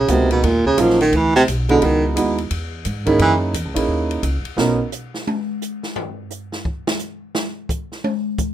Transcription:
Already playing: baritone saxophone C#3
0.08 upright bass C#2, baritone saxophone C3, grand piano G#3 A#3 B3 D#4 F#4, kick, hi-hat pedal, ride
0.31 baritone saxophone B2, ride
0.43 upright bass D#2, baritone saxophone A#2, kick, ride
0.65 baritone saxophone C#3, kick
0.77 upright bass A#1, baritone saxophone F3, grand piano F#3 A#3 C#4 D#4 F4, kick, hi-hat pedal, ride
0.90 snare
1.01 baritone saxophone D#3, snare, ride
1.12 upright bass D2, kick, ride
1.16 baritone saxophone E3
1.35 baritone saxophone C3, snare
1.47 upright bass B1, kick, hi-hat pedal, ride
1.69 baritone saxophone D3, grand piano G#3 B3 D#4 E4 F#4, ride
1.82 upright bass C#2, baritone saxophone D#3, kick, ride
2.15 upright bass D#2, grand piano G#3 B3 D#4 E4 F#4, kick, hi-hat pedal, ride
2.38 ride
2.50 upright bass E2, kick, ride
2.85 upright bass G#2, kick, hi-hat pedal, ride
3.06 baritone saxophone D#3, grand piano A#3 C#4 D#4 E4 G#4, kick, ride
3.19 upright bass F#2, baritone saxophone E3, kick, ride
3.54 upright bass E2, kick, hi-hat pedal, ride
3.65 upright bass C#2
3.74 upright bass A#1, grand piano A#3 C#4 D#4 E4 G#4, ride
3.88 upright bass D#2, kick
4.11 ride
4.23 upright bass C#2, kick, hi-hat pedal, ride
4.44 muted upright bass stroke, ride
4.56 upright bass B1, grand piano B3 C#4 D#4 F#4 A#4, snare
4.92 hi-hat pedal
5.14 snare
5.27 high tom
5.62 hi-hat pedal
5.83 snare
5.96 floor tom
6.30 hi-hat pedal
6.52 snare
6.65 kick
6.87 snare
6.99 hi-hat pedal
7.35 snare
7.69 kick, hi-hat pedal
7.92 snare
8.04 high tom
8.38 kick, hi-hat pedal

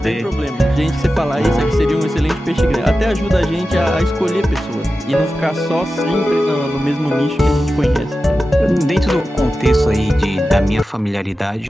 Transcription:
Already playing: clean electric guitar D3 A3 C#4 F#4, string section A4 C#5 F#5 C#6
0.03 shaker
0.19 shaker
0.32 fm bass C#2, clean electric guitar E4, shaker
0.47 clean electric guitar F#4, shaker
0.60 fm bass C#2, clean electric guitar C#3, synth stab B3 C#4 F4, string section B4 F5 G#5, soft synth lead C#5, kick, shaker
0.76 shaker
0.88 closed hi-hat, shaker
1.04 fm bass C#2, soft synth lead B4, kick, shaker
1.16 clean electric guitar G#3 B3 F4, cross-stick, shaker
1.33 shaker
1.45 fm bass G#1, synth stab B3 C#4 F4, soft synth lead B4, cross-stick, closed hi-hat, shaker
1.60 soft synth lead A4, shaker
1.73 clean electric guitar G#3, soft synth lead G#4, kick, shaker
1.89 shaker
2.01 clean electric guitar G#3 B3 F4, closed hi-hat, shaker
2.17 kick, shaker
2.30 cross-stick, clap, shaker
2.46 shaker
2.58 fm bass F1, synth stab B3 C#4 F4, clean electric guitar F4, soft synth lead B4, kick, closed hi-hat, shaker
2.74 cross-stick, shaker
2.86 fm bass A1, clean electric guitar A2, synth stab A3 C#4 G#4, string section C#5 E5 C#6, soft synth lead E5, kick, shaker
3.03 shaker
3.15 closed hi-hat, shaker
3.31 fm bass A1, soft synth lead C#5, kick, shaker
3.43 clean electric guitar G#3 C#4 E4, cross-stick, shaker
3.59 shaker
3.71 fm bass E2, synth stab A3 C#4 G#4, soft synth lead C#5, closed hi-hat, shaker
3.87 soft synth lead B4, cross-stick, shaker
3.99 clean electric guitar G#3, soft synth lead A4, kick, shaker
4.15 shaker
4.28 clean electric guitar G#3 C#4 E4, closed hi-hat, shaker
4.44 kick, cross-stick, shaker
4.56 clap, shaker
4.72 shaker
4.84 fm bass A1, clean electric guitar D4, closed hi-hat, shaker
5.00 clean electric guitar E4, shaker
5.13 clean electric guitar E3, synth stab D4 E4 G#4, string section B4 G#5 D6, soft synth lead C#5
5.57 soft synth lead B4
5.70 clean electric guitar B3 D4 G#4
5.97 synth stab D4 E4 G#4, soft synth lead B4
6.14 soft synth lead A4
6.26 clean electric guitar B3, soft synth lead G#4
6.55 clean electric guitar B3 D4 G#4
7.11 synth stab D4 E4 G#4, clean electric guitar G#4, soft synth lead B4
7.39 fm bass D2, clean electric guitar D3, string section A3 D4 F#5 A5, synth stab D4 F#4 A4, soft synth lead A4, kick, crash, shaker
7.55 shaker
7.68 clean electric guitar A3 D4 F#4, closed hi-hat, shaker
7.83 fm bass D2, soft synth lead B4, kick, shaker
7.95 clean electric guitar A3, cross-stick, shaker
8.12 soft synth lead C#5, shaker
8.24 fm bass A1, synth stab D4 F#4 A4, soft synth lead D5, kick, closed hi-hat, shaker
8.40 cross-stick, shaker
8.52 soft synth lead C#5, kick, shaker
8.68 shaker
8.81 clean electric guitar D4, closed hi-hat, shaker
8.97 kick, cross-stick, shaker
9.09 clean electric guitar A3 D4 F#4, soft synth lead B4, clap, shaker
9.25 shaker
9.37 fm bass F#1, clean electric guitar A3, soft synth lead A4, closed hi-hat, shaker
9.53 shaker
9.65 fm bass D2, clean electric guitar D3, synth stab D4 F#4 A4, soft synth lead A4, kick, shaker
9.82 shaker
9.94 clean electric guitar A3 D4 F#4, closed hi-hat, shaker
10.10 fm bass D2, soft synth lead B4, kick, shaker
10.22 clean electric guitar A3, cross-stick, shaker
10.38 soft synth lead C#5, shaker
10.50 fm bass A1, synth stab D4 F#4 A4, soft synth lead D5, kick, cross-stick, closed hi-hat, shaker
10.67 shaker
10.78 soft synth lead A4, kick, shaker

